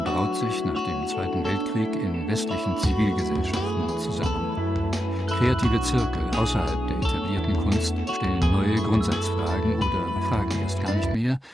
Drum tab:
TB |----------------|x-x-x-x-x---x-x-|x-x-x-x-x---x-x-|x-x-x-x-x---x-x-|
SD |----------------|----o-------o---|----o-------o---|----o-------o---|
FT |----------------|o--o-------o---o|o--o-------o---o|o--o-------o---o|
BD |----------------|o-------o-------|o-------o-------|o-------o-------|